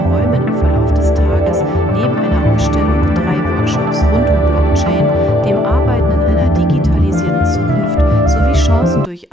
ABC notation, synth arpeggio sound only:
X:1
M:4/4
L:1/16
Q:1/4=106
K:Dm
V:1 name="Synth arpeggio sound" clef=bass
F,, A,, C, A, D,, A,, D,, D,, D,, F,, F, D, F,, A,, C, A, | D,, A,, D,, D,, D,, F,, F, D, F,, A,, C, A, D,, A,, D,, D,, | D,, F,, F, D, F,, A,, C, A, D,, A,, D,, D,, D,, F,, F, D, | D,, F,, F, D, F,, A,, C, A, D,, A,, D,, D,, D,, F,, F, D, |]